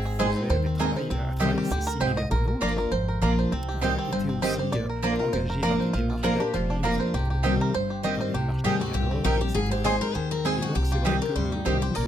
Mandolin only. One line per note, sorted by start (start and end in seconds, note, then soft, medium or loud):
0.19 0.29 C4 loud
0.19 0.29 G#4 loud
0.19 0.30 D#5 loud
0.19 0.30 G#5 loud
0.79 0.90 C4 medium
0.79 0.90 G#4 loud
0.79 0.90 D#5 medium
0.79 0.90 G#5 loud
1.40 1.50 C4 loud
1.40 1.50 G4 medium
1.40 1.50 D#5 loud
1.40 1.51 G5 loud
2.00 2.11 C4 medium
2.00 2.11 G4 medium
2.00 2.11 D#5 medium
2.00 2.11 G5 loud
2.61 2.71 A#3 medium
2.61 2.71 F4 loud
2.61 2.71 D5 loud
2.61 2.72 A#5 loud
3.22 3.32 A#3 medium
3.22 3.32 F4 medium
3.22 3.32 D5 medium
3.22 3.32 A#5 medium
3.81 3.92 C4 loud
3.81 3.92 G4 loud
3.81 3.92 D#5 loud
3.81 3.92 G5 loud
4.42 4.52 C4 medium
4.42 4.53 G4 medium
4.42 4.53 D#5 loud
4.42 4.53 G5 medium
5.03 5.13 A#3 medium
5.03 5.13 F4 loud
5.03 5.13 D5 loud
5.03 5.13 A#5 loud
5.63 5.73 A#3 medium
5.63 5.73 F4 medium
5.63 5.73 D5 loud
5.63 5.73 A#5 medium
6.23 6.33 A#3 loud
6.23 6.33 F4 loud
6.23 6.33 D5 loud
6.23 6.33 A#5 loud
6.83 6.93 A#3 medium
6.83 6.93 F4 medium
6.83 6.94 D5 medium
6.83 6.94 A#5 loud
7.43 7.53 C4 medium
7.43 7.54 G4 loud
7.43 7.54 D#5 loud
7.43 7.54 G5 loud
8.04 8.14 C4 medium
8.04 8.14 G4 medium
8.04 8.14 D#5 medium
8.04 8.14 G5 medium
8.64 8.74 C4 medium
8.64 8.74 G4 loud
8.64 8.75 D#5 loud
8.64 8.75 G5 medium
9.24 9.34 C4 medium
9.24 9.35 G4 loud
9.24 9.35 D#5 medium
9.24 9.35 G5 loud
9.84 9.95 C4 medium
9.84 9.95 G#4 loud
9.84 9.95 D#5 loud
9.84 9.95 G#5 loud
10.45 10.55 C4 medium
10.45 10.55 G#4 medium
10.45 10.55 D#5 medium
10.45 10.55 G#5 medium
11.05 11.15 C4 medium
11.05 11.15 G4 loud
11.05 11.15 D#5 loud
11.05 11.15 G5 loud
11.65 11.75 C4 medium
11.65 11.75 G4 medium
11.65 11.76 D#5 medium
11.65 11.76 G5 medium